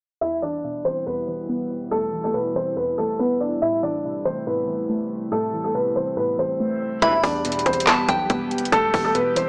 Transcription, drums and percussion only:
7.02 kick, closed hi-hat
7.24 kick, open hi-hat
7.45 closed hi-hat
7.52 closed hi-hat
7.59 closed hi-hat
7.66 kick, closed hi-hat
7.73 closed hi-hat
7.80 closed hi-hat
7.87 snare, clap, closed hi-hat
8.09 kick, closed hi-hat
8.30 kick, closed hi-hat
8.51 closed hi-hat
8.58 closed hi-hat
8.65 closed hi-hat
8.72 kick, closed hi-hat
8.94 kick, open hi-hat
9.15 closed hi-hat
9.36 closed hi-hat

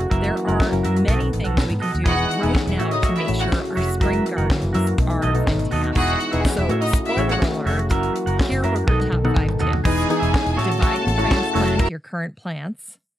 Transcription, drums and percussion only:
0.00 closed hi-hat
0.11 kick, closed hi-hat
0.24 closed hi-hat
0.37 closed hi-hat
0.48 closed hi-hat
0.60 kick, snare
0.73 closed hi-hat
0.84 closed hi-hat
0.96 closed hi-hat
1.08 kick, closed hi-hat
1.20 closed hi-hat
1.33 closed hi-hat
1.45 closed hi-hat
1.57 kick, snare
1.70 closed hi-hat
1.82 open hi-hat
1.95 closed hi-hat
2.06 kick, closed hi-hat
2.19 closed hi-hat
2.31 closed hi-hat
2.43 closed hi-hat
2.55 kick, snare
2.67 closed hi-hat
2.80 closed hi-hat
2.91 closed hi-hat
3.03 kick, closed hi-hat
3.16 closed hi-hat
3.28 closed hi-hat
3.40 closed hi-hat
3.52 kick, snare
3.65 closed hi-hat
3.77 open hi-hat
3.89 closed hi-hat
4.01 kick, closed hi-hat
4.13 closed hi-hat
4.26 closed hi-hat
4.38 closed hi-hat
4.50 kick, snare
4.62 closed hi-hat
4.74 closed hi-hat
4.87 closed hi-hat
4.98 kick, closed hi-hat
5.10 closed hi-hat
5.22 closed hi-hat
5.35 closed hi-hat
5.47 kick, snare
5.59 closed hi-hat
5.71 open hi-hat
5.84 closed hi-hat
5.95 kick, closed hi-hat
6.08 closed hi-hat
6.20 closed hi-hat
6.33 closed hi-hat
6.45 kick, snare
6.57 closed hi-hat
6.69 closed hi-hat
6.82 closed hi-hat
6.93 kick, closed hi-hat
7.06 closed hi-hat
7.18 closed hi-hat
7.29 closed hi-hat
7.42 kick, snare
7.54 closed hi-hat
7.67 open hi-hat
7.79 closed hi-hat
7.91 kick, closed hi-hat
8.03 closed hi-hat
8.16 closed hi-hat
8.27 closed hi-hat
8.39 kick, snare
8.52 closed hi-hat
8.64 closed hi-hat
8.76 closed hi-hat
8.88 kick, high tom
9.00 high tom
9.12 mid tom
9.25 mid tom
9.36 kick
9.49 mid tom
9.60 floor tom
9.73 floor tom
9.85 kick, crash
9.97 closed hi-hat
10.10 closed hi-hat
10.23 closed hi-hat
10.34 kick, snare
10.46 closed hi-hat
10.59 closed hi-hat
10.72 closed hi-hat
10.82 kick, closed hi-hat
10.96 closed hi-hat
11.08 closed hi-hat
11.19 closed hi-hat
11.31 kick, snare
11.43 closed hi-hat
11.55 snare, open hi-hat
11.68 closed hi-hat
11.79 kick, closed hi-hat

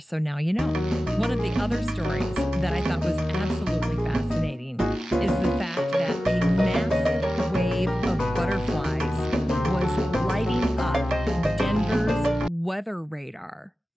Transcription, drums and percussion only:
0.59 high conga, high timbale, long guiro, maracas
0.75 high conga, high timbale, maracas
0.91 high conga, low timbale, short guiro, maracas
1.07 high conga, high timbale, short guiro, maracas
1.23 high conga, high timbale, long guiro, maracas
1.40 high conga, maracas
1.56 high conga, high timbale, low timbale, short guiro, maracas
1.71 high conga, short guiro, maracas
1.88 high conga, high timbale, long guiro, maracas
2.04 high conga, high timbale, maracas
2.20 high conga, low timbale, short guiro, maracas
2.36 high conga, high timbale, short guiro, maracas
2.53 high conga, high timbale, long guiro, maracas
2.69 high conga, maracas
2.85 high conga, high timbale, low timbale, short guiro, maracas
3.01 high conga, short guiro, maracas
3.18 high conga, high timbale, long guiro, maracas
3.34 high conga, high timbale, maracas
3.50 high conga, low timbale, short guiro, maracas
3.66 high conga, high timbale, short guiro, maracas
3.82 high conga, high timbale, long guiro, maracas
3.98 high conga, maracas
4.14 high conga, high timbale, low timbale, short guiro, maracas
4.30 high conga, short guiro, maracas
4.79 high conga, high timbale, long guiro, maracas
5.11 high conga, high timbale, long guiro, maracas
5.27 high conga, high timbale, long guiro, maracas
5.44 high conga, high timbale, long guiro, maracas
5.76 high bongo, high conga, high timbale, long guiro, maracas
5.93 high bongo, high conga, high timbale, maracas
6.08 high bongo, high conga, low timbale, short guiro, maracas
6.25 high bongo, high conga, high timbale, short guiro, maracas
6.41 high bongo, high conga, high timbale, long guiro, maracas
6.58 high conga, maracas
6.74 high bongo, low bongo, high conga, high timbale, low timbale, short guiro, maracas
6.90 high bongo, high conga, short guiro, maracas
7.06 high bongo, high timbale, long guiro, maracas
7.22 high bongo, high conga, high timbale, maracas
7.38 high bongo, high conga, low timbale, short guiro, maracas
7.54 high bongo, high conga, high timbale, short guiro, maracas
7.71 high bongo, high conga, high timbale, long guiro, maracas
7.87 high bongo, high conga, maracas
8.03 high bongo, low bongo, high conga, high timbale, low timbale, short guiro, maracas
8.19 high conga, short guiro, maracas
8.35 high bongo, high conga, high timbale, long guiro, maracas
8.52 high bongo, high conga, high timbale, maracas
8.68 high bongo, high conga, low timbale, short guiro, maracas
8.84 high bongo, high conga, high timbale, short guiro, maracas
9.00 high bongo, high conga, high timbale, long guiro, maracas
9.17 high conga, maracas
9.32 high bongo, low bongo, high conga, high timbale, low timbale, short guiro, maracas
9.48 high bongo, high conga, short guiro, maracas
9.65 high bongo, high conga, high timbale, long guiro, maracas
9.81 high bongo, high conga, high timbale, maracas
9.97 high bongo, high conga, low timbale, short guiro, maracas
10.13 high bongo, high conga, high timbale, short guiro, maracas
10.29 high bongo, high conga, high timbale, long guiro, maracas
10.46 high bongo, high conga, maracas
10.62 high bongo, low bongo, high conga, high timbale, low timbale, short guiro, maracas
10.78 high conga, short guiro, maracas
10.95 high bongo, high timbale, long guiro, maracas
11.11 high bongo, high conga, high timbale, maracas
11.27 high bongo, high conga, low timbale, short guiro, maracas
11.43 high bongo, high conga, high timbale, short guiro, maracas
11.60 high bongo, high conga, high timbale, long guiro, maracas
11.76 high conga, maracas
11.92 high bongo, low bongo, high conga, high timbale, low timbale, short guiro, maracas
12.08 high bongo, high conga, short guiro, maracas
12.25 high bongo, high timbale, long guiro, maracas
12.41 high bongo, high conga, high timbale, maracas

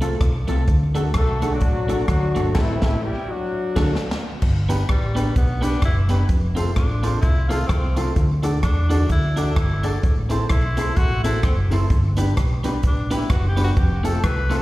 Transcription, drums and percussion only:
0.02 closed hi-hat
0.21 kick, cross-stick, closed hi-hat
0.48 closed hi-hat
0.68 kick, closed hi-hat
0.95 closed hi-hat
1.14 kick, cross-stick, closed hi-hat
1.42 closed hi-hat
1.61 kick, closed hi-hat
1.89 closed hi-hat
2.08 kick, cross-stick, closed hi-hat
2.36 closed hi-hat
2.55 kick, snare, crash
2.82 kick, snare
3.76 kick, snare, crash
3.95 snare
4.11 snare
4.42 kick, crash
4.70 closed hi-hat, tambourine
4.89 kick, cross-stick, closed hi-hat
5.16 closed hi-hat, tambourine
5.36 kick, closed hi-hat
5.63 closed hi-hat, tambourine
5.82 kick, cross-stick, closed hi-hat
6.09 closed hi-hat, tambourine
6.29 kick, closed hi-hat
6.56 closed hi-hat, tambourine
6.76 kick, cross-stick, closed hi-hat
7.03 closed hi-hat, tambourine
7.22 kick, closed hi-hat
7.50 closed hi-hat, tambourine
7.69 kick, cross-stick, closed hi-hat
7.96 closed hi-hat, tambourine
8.16 kick, closed hi-hat
8.43 closed hi-hat, tambourine
8.63 kick, cross-stick, closed hi-hat
8.90 closed hi-hat, tambourine
9.09 kick, closed hi-hat
9.37 closed hi-hat, tambourine
9.56 kick, cross-stick, closed hi-hat
9.83 closed hi-hat, tambourine
10.03 kick, closed hi-hat
10.30 closed hi-hat, tambourine
10.49 kick, cross-stick, closed hi-hat
10.77 closed hi-hat, tambourine
10.96 kick, closed hi-hat
11.24 closed hi-hat, tambourine
11.43 kick, cross-stick, closed hi-hat
11.71 open hi-hat, tambourine
11.90 kick, closed hi-hat
12.17 closed hi-hat, tambourine
12.37 kick, cross-stick, closed hi-hat
12.64 closed hi-hat, tambourine
12.83 kick, closed hi-hat
13.11 closed hi-hat, tambourine
13.30 kick, cross-stick, closed hi-hat
13.57 open hi-hat, tambourine
13.77 kick, closed hi-hat
14.05 closed hi-hat, tambourine
14.24 kick, cross-stick, closed hi-hat
14.51 closed hi-hat, tambourine

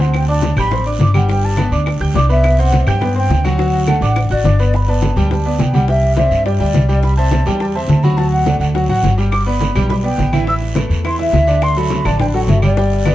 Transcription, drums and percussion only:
0.14 high bongo, high conga, long guiro, claves
0.28 high bongo, high conga
0.42 high bongo, high conga, short guiro
0.57 high bongo, high conga, low conga, short guiro, claves
0.71 high bongo, high conga, low conga, long guiro
0.86 high conga
1.00 high bongo, low bongo, high conga, short guiro
1.14 high bongo, high conga, short guiro, claves
1.28 high bongo, high conga, long guiro
1.43 high bongo, high conga
1.57 high bongo, high conga, short guiro, claves
1.72 high bongo, high conga, short guiro
1.86 high bongo, high conga, long guiro, claves
2.01 high conga
2.15 high bongo, low bongo, high conga, short guiro
2.30 high bongo, short guiro
2.44 high bongo, high conga, long guiro, claves
2.58 high bongo, high conga
2.72 high bongo, high conga, short guiro
2.87 high bongo, high conga, low conga, short guiro, claves
3.01 high bongo, high conga, low conga, long guiro
3.16 high conga
3.30 high bongo, low bongo, high conga, short guiro
3.45 high bongo, high conga, short guiro, claves
3.59 high bongo, long guiro
3.74 high bongo
3.87 high bongo, high conga, short guiro, claves
4.02 high bongo, high conga, short guiro
4.16 high bongo, high conga, long guiro, claves
4.30 high conga
4.45 high bongo, low bongo, high conga, short guiro
4.59 high bongo, high conga, short guiro
4.73 high bongo, high conga, long guiro
4.88 high bongo, high conga
5.02 high bongo, high conga, short guiro
5.16 high bongo, high conga, low conga, short guiro
5.31 high bongo, high conga, low conga, long guiro
5.46 high conga
5.59 high bongo, low bongo, high conga, short guiro
5.74 high bongo, high conga, short guiro
5.88 high bongo, long guiro
6.02 high bongo, high conga
6.17 high bongo, high conga, short guiro
6.31 high bongo, high conga, short guiro
6.45 high bongo, high conga, long guiro
6.60 high conga
6.74 high bongo, low bongo, high conga, short guiro
6.89 high bongo, short guiro
7.03 high bongo, high conga, long guiro
7.17 high bongo, high conga
7.31 high bongo, high conga, short guiro
7.46 high bongo, high conga, low conga, short guiro
7.60 high bongo, high conga, long guiro
7.75 high conga
7.89 high bongo, low bongo, high conga, short guiro
8.03 high bongo, high conga, short guiro
8.17 high bongo, long guiro
8.32 high bongo, high conga
8.46 high bongo, high conga, short guiro
8.61 high bongo, high conga, short guiro
8.75 high bongo, high conga, long guiro
8.89 high conga
9.03 high bongo, low bongo, high conga, short guiro
9.18 high bongo, short guiro
9.32 high bongo, high conga, long guiro, claves
9.47 high bongo, high conga
9.61 high bongo, high conga, short guiro
9.75 high bongo, high conga, low conga, short guiro, claves
9.90 high bongo, high conga, low conga, long guiro
10.04 high conga
10.18 high bongo, low bongo, high conga, short guiro
10.33 high bongo, high conga, short guiro, claves
10.47 high bongo, high conga, long guiro
10.61 high bongo, high conga
10.75 high bongo, high conga, short guiro, claves
10.90 high bongo, high conga, short guiro
11.05 high bongo, high conga, long guiro, claves
11.19 high conga
11.33 high bongo, low bongo, high conga, short guiro
11.47 high bongo, high conga, short guiro
11.62 high bongo, high conga, long guiro, claves
11.76 high bongo, high conga
11.90 high bongo, high conga, short guiro
12.05 high bongo, high conga, low conga, short guiro, claves
12.20 high bongo, high conga, low conga, long guiro
12.34 high conga
12.48 high bongo, low bongo, high conga, short guiro
12.62 high bongo, high conga, short guiro, claves
12.77 high bongo, long guiro
12.91 high conga
13.05 low bongo, high conga, short guiro, claves

